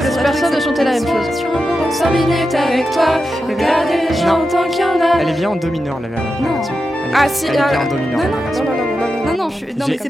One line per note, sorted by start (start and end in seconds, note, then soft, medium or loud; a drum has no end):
0.00 2.01 A#2 medium
0.00 0.78 D4 medium
0.00 0.76 D5 medium
0.00 frame drum medium
0.51 0.98 A#3 medium
0.51 0.99 D4 medium
0.51 0.99 F4 medium
0.78 0.88 G4 medium
0.78 0.84 G5 loud
1.02 1.54 F4 medium
1.02 1.54 F5 medium
1.02 frame drum medium
1.29 frame drum medium
1.53 2.01 A#3 medium
1.53 2.01 D4 medium
1.53 2.01 F4 medium
1.53 1.82 G4 medium
1.53 1.79 G5 medium
1.53 frame drum soft
1.79 2.05 A4 medium
1.79 1.84 A#5 medium
1.79 frame drum medium
1.83 2.04 A5 loud
2.04 4.06 C3 medium
2.04 2.29 G4 medium
2.04 2.29 G5 loud
2.04 frame drum medium
2.30 2.54 F4 medium
2.30 2.54 F5 loud
2.54 3.03 C4 medium
2.54 3.04 D#4 medium
2.54 2.81 G4 medium
2.54 2.83 G5 loud
2.81 3.06 A4 medium
2.81 3.05 A5 loud
3.06 3.14 G4 medium
3.06 3.31 G5 medium
3.06 frame drum medium
3.30 3.38 A#4 medium
3.30 3.38 A#5 medium
3.30 frame drum medium
3.56 4.06 C4 soft
3.56 4.06 D#4 medium
3.56 3.83 A4 medium
3.56 3.84 A5 medium
3.56 frame drum soft
3.83 3.91 G4 medium
3.83 3.90 A5 medium
3.83 frame drum medium
3.89 4.12 G5 medium
4.09 4.61 F3 medium
4.09 5.88 F3 medium
4.09 5.62 F4 medium
4.09 5.65 F5 medium
4.09 frame drum medium
4.61 5.09 A3 soft
4.61 5.10 C4 soft
4.61 5.10 F4 medium
5.13 5.64 A3 soft
5.13 frame drum soft
5.39 frame drum soft
5.65 6.13 A3 soft
5.65 6.13 C4 soft
5.65 6.13 F4 soft
5.65 frame drum soft
5.92 frame drum medium
6.16 7.72 C3 medium
6.16 7.67 C3 medium
6.16 6.41 G4 medium
6.16 6.40 G5 medium
6.16 frame drum medium
6.42 6.50 F4 medium
6.42 6.67 F5 medium
6.42 6.46 G5 medium
6.67 7.16 C4 medium
6.67 7.15 D#4 medium
6.67 6.95 G4 medium
6.67 6.72 A5 medium
6.71 6.92 G5 medium
6.92 7.18 A4 medium
6.92 7.17 A5 medium
7.17 7.44 G4 medium
7.17 7.43 G5 medium
7.17 frame drum medium
7.44 7.69 D#4 medium
7.44 7.68 D#5 medium
7.44 frame drum medium
7.68 8.17 D#3 medium
7.68 8.24 D#3 medium
7.68 8.17 C4 soft
7.68 8.18 D#4 medium
7.68 7.96 F4 medium
7.68 7.94 F5 medium
7.68 frame drum soft
7.95 8.21 D#4 medium
7.95 8.19 D#5 medium
7.95 frame drum medium
8.20 9.36 D3 medium
8.20 8.48 D4 medium
8.20 8.26 D5 medium
8.20 frame drum medium
8.45 8.73 D#4 medium
8.45 8.70 D#5 medium
8.71 9.20 A3 medium
8.71 8.99 F4 medium
8.71 9.21 F4 medium
8.71 8.96 F5 medium
8.97 9.22 G4 medium
8.97 9.25 G5 loud
9.23 9.36 F4 medium
9.23 9.36 F5 medium
9.23 frame drum medium